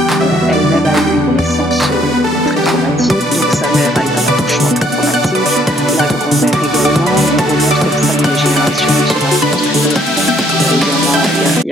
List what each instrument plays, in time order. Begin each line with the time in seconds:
Already playing: analog synth bass E2, analog synth pad E3 G3 B3 D4 F#5, grand piano G4
0.00 supersaw synth G5
0.10 synth arpeggio sound D3, clap
0.21 synth arpeggio sound G4, supersaw synth E5
0.31 synth arpeggio sound D3, grand piano F#4
0.42 synth arpeggio sound B3
0.53 supersaw synth D5
0.64 synth arpeggio sound D3
0.74 synth arpeggio sound D4, grand piano D4
0.85 synth arpeggio sound D3, supersaw synth G5
0.96 synth arpeggio sound E3, clap
1.06 synth arpeggio sound G4
1.17 synth arpeggio sound D3
1.28 synth arpeggio sound B3
1.39 analog synth bass E2, synth arpeggio sound D3, grand piano B3, supersaw synth D5
1.49 synth arpeggio sound B3
1.60 synth arpeggio sound D4
1.71 synth arpeggio sound B3, supersaw synth D5
1.81 synth arpeggio sound D3, clap
1.92 synth arpeggio sound G4, supersaw synth B4
2.03 synth arpeggio sound D3
2.13 synth arpeggio sound B3
2.24 supersaw synth A4, swell
2.35 synth arpeggio sound D3
2.46 synth arpeggio sound D4
2.56 synth arpeggio sound D3, supersaw synth G4
2.67 synth arpeggio sound E3, clap
2.78 synth arpeggio sound G4
2.88 synth arpeggio sound D3
2.99 synth arpeggio sound B3
3.10 analog synth pad B2 B3 D4 F#4 A4, synth arpeggio sound D3, supersaw synth B4 D5, synth pluck D6, kick, closed hi-hat, riser
3.21 synth arpeggio sound B3, closed hi-hat
3.31 synth arpeggio sound D4, open hi-hat
3.42 synth arpeggio sound B3, supersaw synth B4 D5, synth pluck D6, closed hi-hat
3.53 synth arpeggio sound D3, kick, closed hi-hat
3.63 supersaw synth D4 B4, synth arpeggio sound A4, synth pluck B5, closed hi-hat
3.74 synth arpeggio sound D3, open hi-hat
3.85 synth arpeggio sound B3, closed hi-hat
3.96 supersaw synth F#4 A4, synth pluck A5, kick, closed hi-hat
4.06 synth arpeggio sound D3, closed hi-hat
4.17 synth arpeggio sound D4, open hi-hat
4.28 synth arpeggio sound D3, supersaw synth B4 D5, synth pluck D6, closed hi-hat
4.39 synth arpeggio sound F#3, kick, closed hi-hat
4.49 synth arpeggio sound A4, closed hi-hat
4.60 synth arpeggio sound D3, open hi-hat
4.71 synth arpeggio sound B3, closed hi-hat
4.76 closed hi-hat
4.81 synth arpeggio sound D3, supersaw synth D5 F#5, synth pluck F#6, kick, closed hi-hat
4.92 synth arpeggio sound B3, closed hi-hat
5.03 synth arpeggio sound D4, open hi-hat
5.14 synth arpeggio sound B3, supersaw synth D5 F#5, synth pluck F#6, closed hi-hat
5.24 synth arpeggio sound D3, kick, closed hi-hat
5.35 synth arpeggio sound A4, supersaw synth B4 D5, synth pluck D6, closed hi-hat
5.46 synth arpeggio sound D3, open hi-hat
5.56 synth arpeggio sound B3, closed hi-hat
5.67 supersaw synth D4 B4, synth pluck B5, kick, closed hi-hat
5.78 synth arpeggio sound D3, closed hi-hat
5.88 synth arpeggio sound D4, open hi-hat
5.99 synth arpeggio sound D3, supersaw synth D5 F#5, synth pluck F#6, closed hi-hat
6.10 synth arpeggio sound F#3, kick, closed hi-hat
6.21 synth arpeggio sound A4, closed hi-hat
6.31 synth arpeggio sound D3, open hi-hat
6.42 synth arpeggio sound B3, closed hi-hat
6.47 closed hi-hat
6.53 analog synth pad D2 D3 A3 A4, synth arpeggio sound D3, supersaw synth F#4 D5, synth pluck D6, kick, closed hi-hat
6.64 synth arpeggio sound D4, closed hi-hat
6.74 synth arpeggio sound F#4, open hi-hat
6.85 synth arpeggio sound D4, supersaw synth F#4 D5, synth pluck D6, closed hi-hat
6.96 synth arpeggio sound D3, kick, closed hi-hat
7.06 supersaw synth D4 B4, synth arpeggio sound D5, synth pluck B5, closed hi-hat
7.17 synth arpeggio sound D3, open hi-hat
7.28 synth arpeggio sound D4, closed hi-hat
7.39 supersaw synth F#4 A4, synth pluck A5, kick, closed hi-hat
7.49 synth arpeggio sound D3, closed hi-hat
7.60 synth arpeggio sound F#4, open hi-hat
7.71 synth arpeggio sound D3, supersaw synth F#4 D5, synth pluck D6, closed hi-hat
7.81 synth arpeggio sound F#3, kick, closed hi-hat
7.92 synth arpeggio sound D5, closed hi-hat
8.03 synth arpeggio sound D3, open hi-hat
8.14 synth arpeggio sound D4, closed hi-hat
8.19 closed hi-hat
8.24 synth arpeggio sound D3, supersaw synth D5 F#5, synth pluck F#6, kick, closed hi-hat
8.35 synth arpeggio sound D4, closed hi-hat
8.46 synth arpeggio sound F#4, open hi-hat
8.56 synth arpeggio sound D4, supersaw synth D5 F#5, synth pluck F#6, closed hi-hat
8.67 synth arpeggio sound D3, kick, closed hi-hat
8.78 supersaw synth F#4 D5, synth arpeggio sound D5, synth pluck D6, closed hi-hat
8.89 synth arpeggio sound D3, open hi-hat
8.99 synth arpeggio sound D4, closed hi-hat
9.10 supersaw synth A4 C5, synth pluck C6, kick, closed hi-hat
9.21 synth arpeggio sound D3, closed hi-hat
9.31 synth arpeggio sound F#4, open hi-hat
9.42 synth arpeggio sound D3, supersaw synth D4 B4, synth pluck B5, closed hi-hat
9.53 synth arpeggio sound F#3, kick, closed hi-hat
9.64 synth arpeggio sound D5, closed hi-hat
9.74 synth arpeggio sound D3, open hi-hat
9.85 synth arpeggio sound D4, closed hi-hat
9.90 closed hi-hat
9.96 analog synth pad E2 E3 G3 D4, synth arpeggio sound D3, supersaw synth E5 G5, synth pluck G6, kick, snare
10.06 synth arpeggio sound B3, closed hi-hat
10.17 synth arpeggio sound D4, open hi-hat
10.28 synth arpeggio sound B3, supersaw synth E5 G5, synth pluck G6, closed hi-hat
10.39 synth arpeggio sound D3, kick, snare, closed hi-hat
10.49 synth arpeggio sound G4, supersaw synth G4 E5, synth pluck E6, closed hi-hat
10.60 synth arpeggio sound D3, open hi-hat
10.71 synth arpeggio sound B3, closed hi-hat
10.81 supersaw synth B4 D5, synth pluck D6, kick, snare, closed hi-hat
10.92 synth arpeggio sound D3, closed hi-hat
11.03 synth arpeggio sound D4, open hi-hat
11.13 synth arpeggio sound D3, supersaw synth E5 G5, synth pluck G6, closed hi-hat
11.24 synth arpeggio sound E3, kick, snare, closed hi-hat
11.35 synth arpeggio sound G4, closed hi-hat
11.46 synth arpeggio sound D3, open hi-hat
11.56 synth arpeggio sound B3, closed hi-hat